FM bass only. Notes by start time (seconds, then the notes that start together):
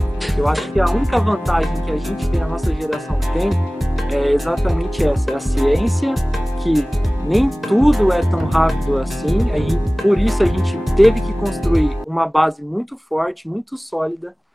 Already playing: F1
0.28 F1
0.75 F1
1.17 F2
1.46 D#1
1.75 F1
2.22 F1
2.63 F1
3.10 F1
3.52 F2
3.81 D#1
4.11 F1
4.57 F1
4.99 F1
5.46 F1
5.87 F2
6.16 D#1
6.46 F1
6.93 F1
7.34 F1
7.81 F1
8.23 F2
8.52 D#1
8.81 F1
9.28 F1
9.70 F1
10.16 F1
10.58 F2
10.87 D#1
11.16 F1
11.63 F1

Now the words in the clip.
Eu acho que a única vantagem que a gente tem, a nossa geração tem, é exatamente essa, é a ciência, que nem tudo é tão rápido assim, aí, por isso a gente teve que construir uma base muito forte, muito sólida,